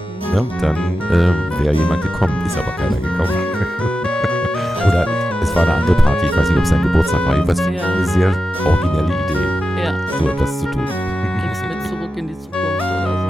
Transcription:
0.00 0.20 G#2 soft
0.00 0.21 G#2 soft
0.00 0.19 F#4 soft
0.21 0.30 D#2 medium
0.21 0.46 D#2 soft
0.21 1.71 D#4 soft
0.21 1.72 F#4 soft
0.21 0.34 G#4 medium
0.47 0.73 F2 medium
0.47 0.73 F2 soft
0.47 0.75 F#4 medium
0.74 0.99 F#2 medium
0.74 0.98 F#2 soft
0.74 0.87 G#4 medium
0.99 1.24 G#2 medium
0.99 1.23 G#2 soft
0.99 1.50 A#4 medium
1.25 1.50 F#2 medium
1.25 1.49 F#2 medium
1.50 1.58 D#2 medium
1.50 1.74 D#2 soft
1.50 1.62 B4 medium
1.73 2.00 F2 medium
1.73 1.99 G#3 soft
1.73 2.50 D4 soft
1.73 2.50 F4 soft
1.73 2.03 C5 medium
1.78 2.00 F2 soft
2.00 2.08 G2 medium
2.00 2.25 G2 soft
2.00 2.29 A#4 medium
2.26 2.51 F2 medium
2.26 2.51 F2 soft
2.26 2.56 G#4 medium
2.48 2.60 D#2 medium
2.48 2.99 A#3 medium
2.48 3.25 D#4 soft
2.48 3.25 F#4 soft
2.53 2.75 D#2 medium
2.53 2.77 F#4 medium
2.77 3.02 F#2 medium
2.77 3.01 F#2 medium
2.77 2.89 G#4 medium
3.03 3.27 F2 medium
3.03 3.26 F2 medium
3.03 3.31 A#4 medium
3.24 3.35 F#2 medium
3.24 3.51 F#2 medium
3.24 3.50 A#3 soft
3.24 3.51 C#4 soft
3.24 4.75 F#4 soft
3.29 3.55 C#5 medium
3.53 3.61 G#2 medium
3.53 3.76 G#2 soft
3.53 3.81 A#4 medium
3.78 4.03 B2 medium
3.78 4.02 B2 medium
3.78 4.04 B4 medium
4.03 4.27 A#2 medium
4.03 4.56 C#5 loud
4.28 4.36 B2 medium
4.28 4.52 B2 medium
4.53 4.77 A#2 medium
4.53 4.80 D#5 medium
4.75 4.86 G#2 medium
4.75 5.02 G#3 medium
4.75 5.02 B3 medium
4.75 5.52 F4 medium
4.80 5.03 G#2 medium
4.80 5.05 F5 loud
5.04 5.31 A#2 medium
5.04 5.28 A#2 medium
5.04 5.33 C#5 loud
5.29 5.54 G#2 medium
5.29 5.53 G#2 medium
5.29 5.56 B4 medium
5.52 5.79 F#2 medium
5.52 6.03 A#3 medium
5.52 6.04 C#4 medium
5.52 6.29 F#4 medium
5.56 5.79 F#2 medium
5.56 5.84 A#4 loud
5.80 6.05 A#2 medium
5.80 6.04 A#2 medium
5.80 6.08 B4 medium
6.05 6.30 G#2 medium
6.05 6.29 G#2 medium
6.05 6.31 C#5 loud
6.27 7.02 C#4 medium
6.27 7.03 G#4 medium
6.31 7.03 F2 medium
6.31 6.59 A#4 loud
6.57 6.85 G#4 medium
6.84 7.07 A#4 loud
7.04 7.80 F2 medium
7.04 7.77 C#4 medium
7.04 7.78 G#4 medium
7.08 7.78 F2 medium
7.08 7.32 B4 loud
7.32 7.43 D#5 loud
7.58 7.69 C#5 medium
7.78 8.56 F#2 medium
7.78 8.53 C#4 medium
7.78 8.54 F#4 medium
7.82 8.54 F#2 medium
7.82 8.07 A#4 loud
8.07 8.35 G#4 medium
8.34 8.61 A#4 medium
8.54 9.30 B3 medium
8.54 9.30 D#4 medium
8.54 9.31 F#4 medium
8.58 9.33 F#2 medium
8.58 9.31 F#2 medium
8.58 8.85 B4 loud
8.83 9.09 D#5 medium
9.10 9.34 C#5 medium
9.30 10.08 C#4 medium
9.30 10.09 F#4 medium
9.34 10.11 F#2 medium
9.34 10.09 F#2 medium
9.34 9.60 A#4 loud
9.61 9.88 G#4 medium
9.86 10.12 A#4 medium
10.07 10.87 G#3 medium
10.07 10.87 C#4 soft
10.07 10.88 F4 medium
10.12 10.88 C#3 medium
10.12 10.93 C#3 medium
10.12 10.18 B4 medium
10.26 10.32 C#5 medium
10.38 10.50 B4 medium
10.65 10.71 A#4 medium
10.77 10.93 G#4 medium
10.87 12.47 A#3 soft
10.87 12.47 C#4 soft
10.87 12.48 F#4 soft
10.91 11.69 F#2 soft
10.91 11.72 F#2 medium
10.91 12.27 F#4 medium
11.73 12.52 C#2 medium
11.73 12.49 C#2 soft
12.53 13.29 F#2 medium
12.53 12.82 C#5 loud
12.80 13.29 A#3 soft
12.80 13.29 C#4 soft
12.80 13.29 F#4 soft
12.80 13.07 F5 medium
13.05 13.29 D#5 medium

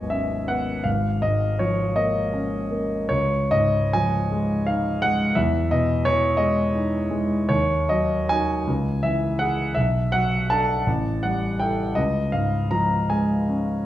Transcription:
0.00 0.81 G#1 soft
0.00 0.88 D#2 soft
0.00 0.89 F#3 soft
0.00 0.34 B3 soft
0.00 0.89 C#5 medium
0.00 0.89 D#5 medium
0.00 0.10 G#5 medium
0.10 0.71 C#4 soft
0.10 0.48 E5 medium
0.48 0.85 B3 soft
0.48 0.85 F#5 medium
0.84 3.05 G#1 soft
0.84 1.22 F5 medium
1.22 1.82 G#2 soft
1.22 1.60 D#5 medium
1.59 2.19 F3 soft
1.59 1.97 C#5 medium
1.96 2.55 A#3 soft
1.96 3.09 D#5 medium
2.33 2.93 C#4 soft
2.71 3.10 A#3 soft
3.09 5.33 C#2 soft
3.09 3.51 C#5 medium
3.51 4.15 G#2 soft
3.51 3.92 D#5 medium
3.93 4.53 F3 soft
3.93 4.67 G#5 medium
4.32 4.88 G#3 soft
4.67 5.23 D#4 soft
4.67 5.02 F5 medium
5.02 5.37 G#3 soft
5.02 5.37 F#5 medium
5.35 7.44 E2 soft
5.35 5.70 E5 medium
5.71 6.26 B2 soft
5.71 6.05 D#5 medium
6.05 6.60 E3 soft
6.05 6.39 C#5 medium
6.37 6.95 G#3 soft
6.37 7.47 D#5 medium
6.75 7.33 D#4 soft
7.11 7.49 G#3 soft
7.49 8.65 D#2 soft
7.49 7.90 C#5 medium
7.89 8.53 F#3 soft
7.89 8.30 D#5 medium
8.29 8.64 D#4 soft
8.29 8.65 F#4 soft
8.29 9.04 G#5 medium
8.67 9.72 C#2 soft
9.03 9.61 E3 soft
9.03 9.39 E5 medium
9.39 9.72 E4 soft
9.39 9.73 G#4 soft
9.39 9.75 F#5 medium
9.75 10.83 B1 soft
9.75 10.12 E5 medium
10.12 10.72 F#3 soft
10.12 10.49 F#5 medium
10.50 10.84 D4 soft
10.50 10.84 A4 soft
10.50 11.24 A5 medium
10.86 11.94 A1 soft
11.23 11.83 G3 soft
11.23 11.60 F#5 medium
11.59 11.94 E4 soft
11.59 11.94 A4 soft
11.59 11.97 G5 medium
11.95 13.85 C#2 soft
11.95 12.33 D#5 medium
12.32 12.95 G#2 soft
12.32 12.71 F5 medium
12.71 13.34 F3 soft
12.71 13.10 A#5 medium
13.10 13.73 G#3 soft
13.10 13.85 G#5 medium
13.49 13.85 C#4 soft

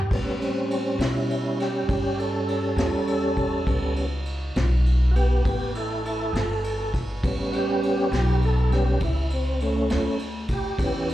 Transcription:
0.00 0.13 G4 loud
0.11 0.97 A2 medium
0.11 3.63 G3 soft
0.11 0.38 B3 soft
0.11 3.65 C#4 soft
0.11 kick loud
0.11 crash loud
0.39 0.43 B3 medium
0.39 1.00 C4 medium
0.39 ride medium
0.71 ride medium
0.99 1.86 B2 medium
0.99 1.59 E4 medium
0.99 snare medium
0.99 ride medium
1.30 ride medium
1.60 2.18 G4 medium
1.60 snare soft
1.60 ride medium
1.89 2.75 G2 medium
1.89 kick loud
1.89 ride medium
2.19 2.77 A4 medium
2.19 ride medium
2.48 ride medium
2.76 3.64 E2 medium
2.76 2.80 G#4 medium
2.76 3.94 A4 loud
2.76 snare loud
2.76 ride medium
3.07 ride medium
3.36 kick medium
3.36 ride medium
3.64 4.53 C#2 medium
3.64 4.05 G3 soft
3.64 4.06 B3 soft
3.64 4.06 C#4 medium
3.64 kick loud
3.64 ride medium
3.96 ride medium
4.25 ride medium
4.56 5.43 B1 loud
4.56 snare medium
4.56 ride medium
4.86 ride soft
5.11 5.15 F#4 medium
5.16 5.43 B3 medium
5.16 5.44 G4 medium
5.16 ride medium
5.45 6.32 A1 medium
5.45 5.73 B3 medium
5.45 5.74 G4 medium
5.45 kick loud
5.45 ride medium
5.75 6.03 E4 medium
5.75 6.05 A4 medium
5.75 ride medium
6.05 6.33 E4 medium
6.05 6.34 A4 medium
6.05 ride medium
6.33 7.20 G1 medium
6.33 6.36 G#4 medium
6.33 6.92 A4 medium
6.33 snare loud
6.33 ride medium
6.64 ride medium
6.94 kick medium
6.94 snare soft
6.94 ride medium
7.24 8.10 A1 medium
7.24 8.09 G3 soft
7.24 8.09 B3 soft
7.24 8.10 C#4 medium
7.24 kick loud
7.24 ride medium
7.52 7.55 F#4 medium
7.52 ride medium
7.56 8.41 G4 loud
7.83 ride medium
8.12 8.98 B1 medium
8.12 snare loud
8.12 ride medium
8.42 8.73 A4 medium
8.42 ride soft
8.70 8.98 G3 soft
8.70 8.99 B3 soft
8.70 8.99 C#4 medium
8.70 9.01 G4 medium
8.70 snare soft
8.70 ride medium
9.00 9.88 C#2 medium
9.00 9.31 E4 medium
9.00 kick loud
9.00 ride medium
9.30 9.61 C4 medium
9.30 ride medium
9.60 10.17 A3 medium
9.60 10.19 C#4 loud
9.60 ride medium
9.90 10.77 D2 medium
9.90 snare loud
9.90 ride medium
10.19 ride medium
10.48 kick medium
10.48 snare soft
10.48 ride medium
10.52 11.09 G4 medium
10.78 11.14 E2 medium
10.78 11.14 E3 medium
10.78 11.14 B3 soft
10.78 11.14 C#4 medium
10.78 kick loud
10.78 ride medium
11.09 ride medium

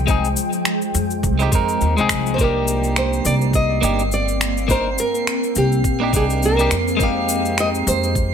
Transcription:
0.00 0.32 C2 loud
0.00 2.34 F3 medium
0.00 2.35 G#3 medium
0.00 2.34 G5 medium
0.07 0.26 G#3 medium
0.07 0.26 C4 medium
0.07 0.27 D#4 medium
0.07 0.28 G#4 medium
0.07 kick loud
0.07 shaker soft
0.25 shaker soft
0.37 shaker medium
0.53 shaker soft
0.65 finger snap medium
0.65 shaker soft
0.82 shaker soft
0.94 1.25 F2 loud
0.94 shaker medium
1.11 shaker soft
1.23 1.46 C2 loud
1.23 kick loud
1.23 shaker soft
1.39 1.49 G#3 medium
1.39 1.50 C4 medium
1.39 1.50 D#4 medium
1.39 1.51 G4 medium
1.39 shaker soft
1.52 1.81 F2 medium
1.52 1.93 G#3 medium
1.52 1.94 C4 medium
1.52 1.94 D#4 medium
1.52 1.95 A#4 medium
1.52 kick loud
1.52 shaker medium
1.69 shaker soft
1.81 1.94 D#2 medium
1.81 shaker soft
1.97 2.07 C2 medium
1.97 2.35 G#3 medium
1.97 2.36 C4 medium
1.97 2.37 D#4 medium
1.97 2.37 G#4 loud
1.97 shaker soft
2.09 3.21 C2 medium
2.09 finger snap medium
2.09 kick medium
2.09 shaker medium
2.26 shaker soft
2.34 3.79 A#3 medium
2.34 6.96 C4 medium
2.34 2.39 C5 medium
2.38 6.96 A#3 medium
2.38 3.80 D4 medium
2.38 3.81 D#4 medium
2.38 2.99 A#4 medium
2.38 8.34 C7 medium
2.38 kick loud
2.38 shaker soft
2.44 3.83 G4 loud
2.68 shaker medium
2.84 shaker soft
2.96 3.26 C5 loud
2.96 finger snap medium
2.96 shaker soft
3.13 shaker soft
3.25 3.78 C2 medium
3.25 3.34 D5 loud
3.25 shaker medium
3.41 shaker soft
3.53 4.13 D#5 loud
3.53 kick loud
3.53 shaker soft
3.81 4.93 G1 medium
3.81 4.01 A#3 medium
3.81 4.01 D4 medium
3.81 4.01 D#4 medium
3.81 4.02 G4 loud
3.81 shaker medium
3.99 shaker soft
4.12 4.66 D5 loud
4.12 shaker soft
4.28 shaker soft
4.41 finger snap medium
4.41 shaker medium
4.57 shaker soft
4.68 4.87 A#3 medium
4.68 4.88 D4 medium
4.68 4.88 D#4 medium
4.68 4.89 A#4 medium
4.68 4.97 C5 loud
4.68 kick loud
4.68 shaker soft
4.98 5.57 A#4 loud
4.98 shaker medium
5.15 shaker soft
5.27 finger snap medium
5.27 shaker soft
5.43 shaker soft
5.55 5.84 C2 medium
5.55 6.16 G4 loud
5.55 shaker medium
5.72 shaker soft
5.84 6.13 A#1 loud
5.84 kick loud
5.84 shaker soft
6.00 6.10 A#3 medium
6.00 6.11 D4 medium
6.00 6.11 D#4 medium
6.00 6.12 G4 medium
6.12 6.67 C2 medium
6.12 6.54 A#3 medium
6.12 6.55 D4 medium
6.12 6.55 D#4 medium
6.12 6.56 G4 medium
6.12 6.24 G#4 loud
6.12 kick loud
6.12 shaker medium
6.30 shaker soft
6.43 7.03 A#4 loud
6.43 shaker soft
6.57 6.73 A#3 medium
6.57 6.74 D4 medium
6.57 6.75 D#4 medium
6.57 6.75 G4 loud
6.57 shaker soft
6.71 7.82 F2 medium
6.71 finger snap medium
6.71 shaker medium
6.88 shaker soft
6.97 8.34 D#3 medium
6.97 8.34 F3 medium
6.97 8.34 G#3 medium
6.97 8.34 C4 medium
6.97 8.34 G5 medium
6.97 kick loud
6.97 shaker medium
7.01 8.34 D#4 medium
7.01 8.34 G4 loud
7.01 7.60 F5 loud
7.29 shaker medium
7.45 shaker soft
7.58 7.68 D#5 loud
7.58 finger snap medium
7.58 shaker medium
7.75 shaker soft
7.87 8.34 F2 loud
7.87 8.34 C5 loud
7.87 shaker medium
8.03 shaker soft
8.15 kick loud
8.15 shaker soft

